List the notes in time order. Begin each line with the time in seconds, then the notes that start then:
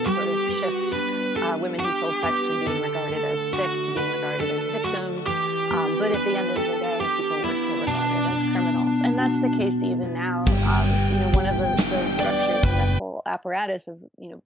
Already playing: B3 D4 F#4
0.06 G3 G4
0.49 B3
0.67 F#4
0.92 D4 B4
1.36 G4 A4
1.80 D4 G4
2.23 B3 G4
2.66 D3 A4
3.09 A3
3.53 D4 F#4
3.96 F#4 B4
4.40 D4 A4
4.84 A3 F#4
5.26 E3 G4
5.70 B3
6.13 D4 B4
6.57 G4 A4
7.00 D4 G4
7.44 B3 E4
7.87 B2 D4
8.30 B3
8.74 D4
9.17 F#4
9.60 D4
10.03 B3
10.46 G1 G3 G4 G5, kick, crash
10.89 B3, closed hi-hat
11.33 G4, kick, closed hi-hat
11.76 D4, snare, closed hi-hat
12.20 B3 D5, closed hi-hat
12.62 F#1 D4 B4, kick, closed hi-hat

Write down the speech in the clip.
to sort of shift uh, women who sold sex from being regarded as sick to being regarded as victims. Um, but at the end of the day, people were still regarded as criminals. And that's the case even now. Um, you know, one of the, the structures in this whole apparatus of, you know,